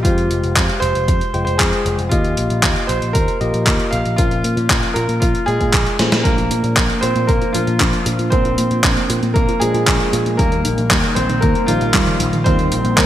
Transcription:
0.03 F2 G#3 F4 G4 C5, kick, closed hi-hat
0.18 closed hi-hat
0.30 F1, closed hi-hat
0.43 F1, closed hi-hat
0.56 F2, kick, clap, closed hi-hat
0.69 closed hi-hat
0.80 F1 C5, closed hi-hat
0.95 F1, closed hi-hat
1.08 F2, kick, closed hi-hat
1.21 closed hi-hat
1.34 F1 G#3 F4 C5 G5, closed hi-hat
1.45 F1 C5, closed hi-hat
1.58 F2 G#4, kick, clap, closed hi-hat
1.73 closed hi-hat
1.85 F1, closed hi-hat
1.98 F1, closed hi-hat
2.09 D#2 A#3 F4 G4 D#5, kick, closed hi-hat
2.24 closed hi-hat
2.37 A#1, closed hi-hat
2.50 A#1, closed hi-hat
2.63 D#2, kick, clap, closed hi-hat
2.76 closed hi-hat
2.87 A#1 C5, closed hi-hat
3.02 A#1, closed hi-hat
3.13 D#2 A#4, kick, closed hi-hat
3.28 closed hi-hat
3.41 A#1 A#3 F4 G4 D#5, closed hi-hat
3.54 A#1, closed hi-hat
3.67 D#2, kick, clap, closed hi-hat
3.80 closed hi-hat
3.91 A#1 F5, closed hi-hat
4.05 A#1, closed hi-hat
4.16 A#1 F3 A#3 C#4 F4 A#4, kick, closed hi-hat
4.31 closed hi-hat
4.44 A#2, closed hi-hat
4.57 A#2, closed hi-hat
4.70 A#1, kick, clap, closed hi-hat
4.83 closed hi-hat
4.94 A#2 A#4, closed hi-hat
5.09 A#2, closed hi-hat
5.20 A#1 F4, kick, closed hi-hat
5.35 closed hi-hat
5.46 A#2 G#3 G#4, closed hi-hat
5.61 A#2, kick, closed hi-hat
5.73 A#1, kick, clap, closed hi-hat
5.86 closed hi-hat
5.99 A#2 F3 A#3 C#4 C5, snare, closed hi-hat
6.12 A#2, snare, closed hi-hat
6.23 A#1 F3 A#3 D4 A#4, kick, closed hi-hat
6.38 F4, closed hi-hat
6.51 A#2 A#3, closed hi-hat
6.64 A#2 F4, closed hi-hat
6.77 A#1 D4, kick, clap, closed hi-hat
6.90 A#3, closed hi-hat
7.01 A#2 A#3 C4 C5, closed hi-hat
7.16 A#2 A#3, closed hi-hat
7.27 A#1 A#3 A#4, kick, closed hi-hat
7.42 F4, closed hi-hat
7.53 A#2 F3 A#3 D4 F4 A#4, closed hi-hat
7.67 A#2 F4, closed hi-hat
7.80 A#1 D4, kick, clap, closed hi-hat
7.93 A#3, closed hi-hat
8.06 A#2 A#3, closed hi-hat
8.19 A#2 A#3, closed hi-hat
8.30 A#1 F3 A#3 C4 D4 A#4 C5, kick, closed hi-hat
8.45 F4, closed hi-hat
8.58 A#2 A#3, closed hi-hat
8.71 A#2 F4, closed hi-hat
8.84 A#1 D4, kick, clap, closed hi-hat
8.97 A#3, closed hi-hat
9.10 A#2 A#3, closed hi-hat
9.22 A#2 A#3, closed hi-hat
9.34 A#1 A#3 A#4, kick, closed hi-hat
9.48 F4, closed hi-hat
9.60 A#2 F3 G#3 A#3 D4 G#4 A#4, closed hi-hat
9.74 A#2 F4, closed hi-hat
9.87 A#1 D4, kick, clap, closed hi-hat
10.00 A#3, closed hi-hat
10.13 A#2 A#3, closed hi-hat
10.26 A#2 A#3, closed hi-hat
10.37 D#2 D#3 G3 A#3 D#4 A#4, kick, closed hi-hat
10.52 A#3, closed hi-hat
10.65 A#1 D#3, closed hi-hat
10.78 A#1 A#3, closed hi-hat
10.91 D#2 G3, kick, clap, closed hi-hat
11.04 D#3, closed hi-hat
11.15 A#1 D#3 C4 C5, closed hi-hat
11.29 A#1 D#3, closed hi-hat
11.41 D#2 D#3 A#3 A#4, kick, closed hi-hat
11.55 A#3, closed hi-hat
11.67 A#1 D#3 F3 G3 A#3 D#4 F4 A#4, closed hi-hat
11.81 A#1 A#3, closed hi-hat
11.94 D#2 G3, kick, clap, closed hi-hat
12.07 D#3, closed hi-hat
12.20 A#1 D#3, closed hi-hat
12.33 A#1 D#3, closed hi-hat
12.44 D#2 D#3 G3 A#3 C4 D#4 A#4 C5, kick, closed hi-hat
12.59 A#3, closed hi-hat
12.72 A#1 D#3, closed hi-hat
12.85 A#1 A#3, closed hi-hat
12.96 D#2 G3 A#3 A#4, kick, clap, closed hi-hat

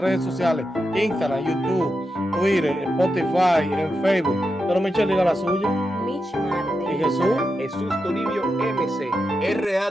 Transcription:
Already playing: C5
0.05 C2 C3
0.40 B1 B2
0.75 A1 A2 E4 E5
0.93 A4 A5
1.10 B1 B2 G4 G5
1.29 F4 F5
1.46 C3 E4 G4 G5
1.63 A4 A5
1.80 G3 C4 E4 B4 B5
2.15 G2
2.33 C5 C6
2.51 G3 C4 E4
2.69 A4 A5
2.85 C3 E4 G4 G5
3.04 A4 A5
3.20 G3 C4 E4 G4 G5
3.55 G2 A4 A5
3.72 G4 G5
3.90 G3 C4 E4
4.07 A4 A5
4.25 G2 B3 B4 B5
4.42 A4 A5
4.59 G3 D4 F4 G4 G5
4.94 D2 A4 A5
5.12 B4 B5
5.30 G3 D4 F4
5.47 D5 D6
5.64 G2 B3 B4 G5 B5
5.99 G3 D4 F4
6.33 D2 G4 G5
6.51 C5 C6
6.68 G3 D4 F4 B4 B5
6.86 A4 A5
7.03 C3 E4 B4 B5
7.22 C5 C6
7.38 G3 C4 E4 D5 D6
7.73 G2
7.90 E5 E6
8.08 G3 C4 E4
8.26 C5 C6
8.43 C3 E4 B4 B5
8.61 C5 C6
8.77 G3 C4 E4 B4 B5
9.12 G2 C5 C6
9.29 A4 A5
9.47 G3 C4 E4

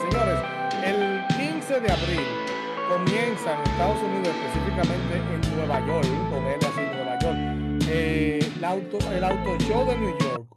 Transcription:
Already playing: G3 C4 E4 C5
0.11 C2 C3 E3 G3 C4 E4 E5, kick, ride
0.44 G5
0.71 E3 G3 C4 E4, ride
1.00 G3 C4 E4 G5
1.30 E3 G3 C4 E4, snare, ride
1.88 C#2 C#3 E3 A3 C#4 E4, kick, crash
2.18 B4
2.47 E3 A3 C#4 E4, ride
2.77 C#5
3.06 E3 A3 C#4 E4 B4, snare, ride
3.37 A4
3.65 C#2 C#3 E3 A3 C#4 E4, kick, ride
4.25 E3 A3 C#4 E4, ride
4.54 C#2 A3 C#4 E4
4.83 B1 E3 A3 C#4 E4, snare, ride
5.13 A1
5.43 A1 A2 E3 A3 C#4 E4, kick, closed hi-hat
5.74 A4
5.89 B4
6.03 E3 A3 C#4 E4 A4, snare, closed hi-hat
6.32 A3 C#4 E4 B4
6.61 E3 A3 C#4 E4 C#5, snare, closed hi-hat
6.78 E5
6.91 A3 C#4 E4 F#5
7.20 D2 D3 A3 D4 F#4, kick, closed hi-hat
7.80 D3 A3 D4 F#4, snare, closed hi-hat
8.10 A3 D4 F#4
8.41 D3 A3 D4 F#4, snare, closed hi-hat
8.99 A1 A2 E3 A3 C#4 A4, kick, closed hi-hat
9.31 A4
9.46 B4
9.59 E3 A3 C#4 A4, snare, closed hi-hat
9.89 A3 C#4 A4 B4
10.19 E3 A3 C#4 A4 C#5, snare, closed hi-hat

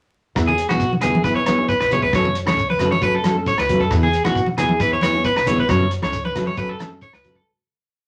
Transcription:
0.35 E2 E3 B3 E4 G#4, kick, cross-stick, shekere
0.47 G#4, low conga
0.58 closed hi-hat, shekere
0.69 B1 B3 E4 F#4 G#4, cross-stick, high conga
0.80 kick, shekere
0.93 high conga
1.01 E2 E3 B3 E4 G#4, cross-stick, closed hi-hat, low conga, shekere
1.15 high conga
1.24 E3 B3 E4 G#4 B4, kick, shekere
1.36 C#5
1.46 E3 B3 E4 G#4 C#5, cross-stick, closed hi-hat, high conga, shekere
1.58 B3 E4 G#4
1.69 B4, kick, shekere
1.80 B1 B4, cross-stick
1.90 E2 E3 B3 E4 G#4 C#5, closed hi-hat, low conga, shekere
2.02 C#2 B4, kick
2.13 F#2 F#3 A3 C#4 A4 C#5, kick, cross-stick, shekere
2.25 low conga
2.35 closed hi-hat, shekere
2.46 A3 C#4 A4 C#5, cross-stick, high conga
2.57 kick, shekere
2.70 B4, high conga
2.79 F#2 F#3 A3 C#4 A4, cross-stick, closed hi-hat, low conga, shekere
2.92 C#5, high conga
3.02 F#3 A3 C#4 A4 B4, kick, shekere
3.15 A4
3.24 F#3 A3 C#4, cross-stick, closed hi-hat, high conga, shekere
3.28 A4
3.36 A3 C#4 A4
3.46 C#5, kick, shekere
3.58 C#2 B4, cross-stick
3.69 F#2 F#3 A3 C#4 A4, closed hi-hat, low conga, shekere
3.80 F#2 A4, kick
3.90 E2 E3 B3 E4 G#4, kick, cross-stick, shekere
4.03 G#4, low conga
4.13 closed hi-hat, shekere
4.24 B1 B3 E4 F#4 G#4, cross-stick, high conga
4.35 kick, shekere
4.46 high conga
4.58 E2 E3 B3 E4 G#4, cross-stick, closed hi-hat, low conga, shekere
4.69 high conga
4.80 E3 B3 E4 G#4 B4, kick, shekere
4.93 C#5
5.01 E3 B3 E4 G#4 C#5, cross-stick, closed hi-hat, high conga, shekere
5.13 B3 E4 G#4
5.24 B4, kick, shekere
5.36 B1 B4, cross-stick
5.46 E2 E3 B3 E4 G#4 C#5, closed hi-hat, low conga, shekere
5.58 B1 B4, kick
5.68 F#2 F#3 A3 C#4 A4 C#5, kick, cross-stick, shekere
5.80 low conga
5.91 closed hi-hat, shekere
6.02 C#2 A3 C#4 A4 C#5, cross-stick, high conga
6.13 kick, shekere
6.25 B4, high conga
6.35 F#2 F#3 A3 C#4 A4, cross-stick, closed hi-hat, high conga, low conga
6.47 C#5, high conga
6.57 F#3 A3 C#4 A4 B4, kick, shekere
6.69 A4
6.79 A3 C#4 A4, cross-stick, closed hi-hat, high conga, shekere
6.91 A3 A4
7.02 C#5, kick, shekere
7.13 C#2 B4, cross-stick
7.23 F#2 F#3 A3 C#4 A4, closed hi-hat, low conga, shekere
7.35 C#2 A4, kick

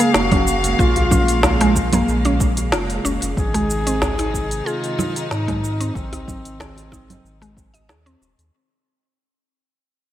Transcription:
Already playing: C#3 G#3 A#3 G#4 F5
0.00 A#3, cabasa
0.14 F1 F#4, snare, cabasa
0.32 C#4, kick, open hi-hat, djembe tone, low conga
0.47 cabasa
0.64 open hi-hat, djembe tone, cabasa
0.79 A#1 F4, kick, djembe slap, cabasa
0.96 open hi-hat, djembe bass
1.11 C#4, kick, low conga, cabasa
1.28 open hi-hat, cabasa
1.43 snare, djembe bass, cabasa
1.61 G#3, open hi-hat, djembe tone
1.76 kick, djembe slap, cabasa
1.93 A#3, open hi-hat, low conga, cabasa
2.08 A#1, cabasa
2.25 C#4, open hi-hat, djembe tone
2.40 kick, cabasa
2.57 open hi-hat, djembe tone, cabasa
2.72 F1 F4, snare, cabasa
2.90 open hi-hat
3.05 F1 C#4, djembe tone, cabasa
3.22 F1, open hi-hat, cabasa
3.37 G#1 C3 D#3 D#4 G#4, kick, cabasa
3.54 G#3, open hi-hat, djembe bass
3.70 cabasa
3.87 C4, open hi-hat, cabasa
4.02 snare, djembe bass, cabasa
4.18 D#4, open hi-hat, djembe tone
4.34 kick, djembe slap, cabasa
4.51 open hi-hat, cabasa
4.66 F4 G#4, cabasa
4.84 open hi-hat
4.98 D#4, djembe slap, low conga, cabasa
5.16 open hi-hat, cabasa
5.31 G#2 D#4, snare, cabasa
5.48 G#3, kick, open hi-hat, djembe tone, low conga
5.64 cabasa
5.80 C4, open hi-hat, djembe tone, cabasa
5.95 G#1 C4, kick, djembe slap, cabasa
6.12 D#4, open hi-hat, djembe bass
6.28 kick, low conga, cabasa
6.45 open hi-hat, cabasa
6.60 G#4, snare, djembe bass, cabasa
6.77 open hi-hat, djembe tone
6.92 D#4, kick, djembe slap, cabasa
7.10 open hi-hat, low conga, cabasa
7.24 G#1, cabasa
7.41 G#3, open hi-hat, djembe tone
7.57 kick, cabasa
7.74 D#5, open hi-hat, djembe tone, cabasa
7.89 D#2 G#4, snare, cabasa
8.06 C4, open hi-hat
8.21 D#1, djembe tone, cabasa
8.38 D#2, open hi-hat, cabasa

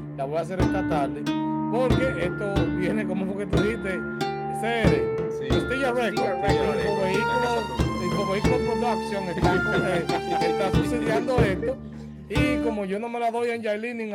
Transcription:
Already playing: D2 D4 F4
0.59 D2 D4, frame drum
0.91 frame drum
1.26 D#4
1.90 F4, frame drum
2.22 frame drum
2.56 D4, frame drum
3.53 frame drum
3.57 F4
4.21 G4
4.84 A4, frame drum
5.18 frame drum
5.50 F4, frame drum
6.17 G4
6.47 D2 A4 A5, frame drum
6.81 frame drum
7.12 A#4 A#5
7.78 C5 C6, frame drum
8.12 frame drum
8.43 A4 A5, frame drum
9.41 F4 F5, frame drum
9.75 frame drum
10.07 G4 G5
10.41 A4
10.73 D4 D5, frame drum
11.06 frame drum
11.38 frame drum
12.35 D4 D5, frame drum

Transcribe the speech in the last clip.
La voy a hacer esta tarde. Porque esto viene, como fue que tú dijiste, Cere, Sí. Castilla Castilla Records, casa Infovehículos. Infovehículos Production está, eh, está subsidiando esto. Y como yo no me la doy en Yailin ni en